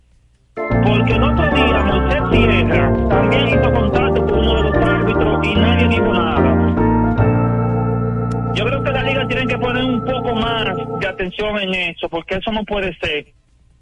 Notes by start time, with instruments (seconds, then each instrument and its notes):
0.57 tonewheel organ A3 D4 F4
0.70 fingered electric bass A#1, grand piano A#2 A#3 C4 D4 A4, tonewheel organ D3 A3 C4
1.00 tonewheel organ C4 D4 A4
1.11 fingered electric bass C2, grand piano A#3 C4 D4 A4
1.37 fingered electric bass D#2, tonewheel organ D5
1.51 fingered electric bass D2, grand piano D3 C4 D4 F#4 A4, tonewheel organ F#3 A3 C4 F#4 A4 D5
1.78 tonewheel organ F#4 A4 C5
1.90 fingered electric bass C2, grand piano C4 D4 F#4 A4
2.18 fingered electric bass A#1, tonewheel organ A#4
2.31 fingered electric bass G1, grand piano G2 A#3 F4 G4 A4, tonewheel organ F3 A3 A#3 D4 F4 A4
2.60 tonewheel organ A3 A#3 F4
2.71 fingered electric bass A1, grand piano A#3 F4 G4 C5
2.98 fingered electric bass C2
3.11 fingered electric bass A#1, grand piano A#2 C4 D4 G#4 A#4, tonewheel organ D3 G#3 C4
3.51 fingered electric bass D2, grand piano C4 D4 G#4 C5
3.79 tonewheel organ A#3 D4 G4
3.92 fingered electric bass D#2, grand piano D#3 D4 D#4 F4 G4, tonewheel organ F3 G3 D4
4.18 tonewheel organ D4 G4 A#4
4.32 fingered electric bass C2, grand piano D4 D#4 F4 G4
4.60 fingered electric bass D2, tonewheel organ D5
4.73 fingered electric bass A#1, grand piano D4 D#4 F4 A#4, tonewheel organ F4 G4 D5
5.00 tonewheel organ D4 G4 A#4
5.14 fingered electric bass D#2, grand piano D4 D#4 F4 G4
5.43 tonewheel organ A#4
5.55 fingered electric bass F2, tonewheel organ F3 A#3 D4 F4 C5, grand piano A#3 D4 F4 A#4
5.83 tonewheel organ D4 F4 A#4
5.95 fingered electric bass G2, grand piano A#3 D4 F4 A#4
6.36 fingered electric bass F2, tonewheel organ G3 A#3 D#4, grand piano A#3 D#4 F4 G4
6.76 fingered electric bass A1, grand piano A#3 D#4 F4 A4 A#5
7.04 grand piano F5
7.16 grand piano A#1 A#3 C4 D4, fingered electric bass A#1, tonewheel organ D3 A#3 C4 A4
7.20 grand piano A4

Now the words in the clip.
Porque el otro día Moisés Sierra también hizo contacto con uno de los árbitros y nadie dijo nada. Yo creo que la liga tiene que poner un poco más de atención en eso, porque eso no puede ser.